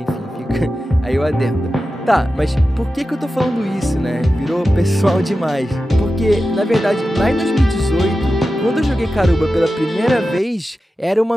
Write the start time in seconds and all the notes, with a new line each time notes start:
Already playing: F3 A#3 G4
0.07 snare, closed hi-hat
0.48 A#1 F3 A#3 C4 C#4 G4, closed hi-hat
0.91 muted fretless electric bass stroke, kick, closed hi-hat
1.12 F2
1.32 A#2 F3 A#3 C4 C#4 G4, closed hi-hat
1.54 F2
1.74 snare, closed hi-hat
2.15 C2 E3 C4, closed hi-hat
2.37 C2
2.57 kick, closed hi-hat
2.99 closed hi-hat
3.40 snare, closed hi-hat
3.82 C2 E3 A#3 C4 D4 G4 A4, closed hi-hat
4.24 kick, closed hi-hat
4.45 snare
4.65 G2 E3 A#3 C4 D4 G4, kick, closed hi-hat
5.07 snare, closed hi-hat
5.29 closed hi-hat
5.48 closed hi-hat
5.71 C3
5.90 F1 F3 A3 C4 E4 G4, kick, closed hi-hat, tambourine
6.32 closed hi-hat, tambourine
6.54 tambourine
6.74 A4, snare, closed hi-hat, tambourine
7.15 F1 F3 A3 C4 E4 G4, closed hi-hat, tambourine
7.38 tambourine
7.57 G4, muted fretless electric bass stroke, kick, closed hi-hat, tambourine
7.79 C2
7.98 F2 F3 A3 C4 E4 G4, closed hi-hat, tambourine
8.21 C2, tambourine
8.41 snare, closed hi-hat, tambourine
8.82 C2, closed hi-hat, tambourine
9.04 F1, tambourine
9.24 A4, kick, closed hi-hat, tambourine
9.66 closed hi-hat, tambourine
9.88 tambourine
10.07 C5, snare, closed hi-hat, tambourine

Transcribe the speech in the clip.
enfim, fica aí o adendo. Tá, mas por que que eu tô falando isso, né? Virou pessoal demais. Porque, na verdade, lá em 2018, quando eu joguei Caruba pela primeira vez, era uma